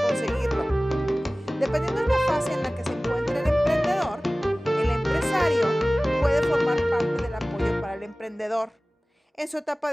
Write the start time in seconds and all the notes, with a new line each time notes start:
Already playing: G2 D5
0.09 D#3 G3 C4 D#4 G4 C5, davul high
0.28 C2 A#4, davul high
0.35 C5
0.41 A#4
0.50 D#3 G3 C4 D#4 G4 A4, davul high
0.61 davul high
0.69 C2 G4, davul low
0.89 D#3 G3 C4 D#4 G4, davul high
1.00 davul high
1.07 D#3 G3 C4 D#4 G4, davul high
1.17 davul high
1.25 G2, davul high
1.47 D#3 G3 C4 D#4 G4, davul high
1.65 C2 A4, davul high
1.78 davul high
1.87 D#3 G3 C4 D#4 G4, davul high
1.92 A#4
2.06 A#1 C5, davul low
2.28 D3 F3 A#3 D4 F4 D5, davul high
2.38 D5, davul high
2.44 D3 F3 A#3 D4 F4 C5, davul high
2.56 davul high
2.62 F2, davul high
2.85 D3 F3 A#3 D4 F4, davul high
3.04 A#1 A#4, davul high
3.25 D3 F3 A#3 D4 F4 C5, davul high
3.37 davul high
3.45 A#1 D5, davul low
3.65 D3 F3 A#3 D4 F4 D#5, davul high
3.76 davul high
3.82 D3 F3 A#3 D4 F4 D5, davul high
3.93 davul high
4.02 F2, davul high
4.24 D3 F3 A#3 D4 F4, davul high
4.41 G2 G4, davul high
4.65 D3 F3 A#3 D4 F4 A4, davul high
4.75 davul high
4.84 C2, davul low
5.04 D#3 G3 C4 D#4 G4 A#4, davul high
5.13 davul high
5.21 D#3 G3 C4 D#4 G4 C5, davul high
5.32 davul high
5.39 G2 A#4, davul high
5.62 D#3 G3 C4 D#4 G4 A4, davul high
5.81 C2 A#4, davul high
5.98 D5
6.03 D#3 G3 C4 D#4 G4 C5, davul high
6.14 davul high
6.22 A#1 A#4, davul low
6.42 D3 F3 A#3 D4 F4, davul high
6.59 D3 F3 A#3 D4 F4, davul high
6.77 F2, davul high
6.89 davul high
7.00 D3 F3 A#3 D4 F4, davul high
7.18 A#1, davul high, davul low
7.40 D3 F3 A#3 D4 F4, davul high
7.51 davul high
7.58 A#1 F3 A#3 D4 F4 A#4, davul low